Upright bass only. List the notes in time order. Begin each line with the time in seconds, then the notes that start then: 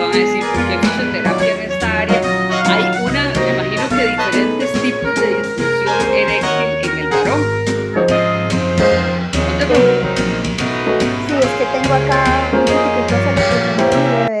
Already playing: A#1
0.55 F2
1.10 G#2
1.24 A#2
1.38 D#2
1.80 E2
2.23 A#1
3.07 C2
3.76 A#1
3.90 B1
4.74 A#1
5.44 muted upright bass stroke
5.58 F1
5.99 D2
6.41 D#2
7.11 A#1
7.25 G#1
7.94 muted upright bass stroke
8.08 G#2
8.50 F#2
8.91 F2
9.33 D#2
9.75 C2
10.16 A#1
10.58 B1
11.00 G#1
11.42 A#1
11.83 C#2
12.25 D#2
12.67 F2
13.08 G2
13.49 A#2
13.91 C3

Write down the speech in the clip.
van a decir, ¿por qué fisioterapia en esta área? Hay una, me imagino que diferentes tipos de disfunción eréctil en el varón. No te preocupes. Sí, es que tengo acá un chiquitico, se los presento, mi bebé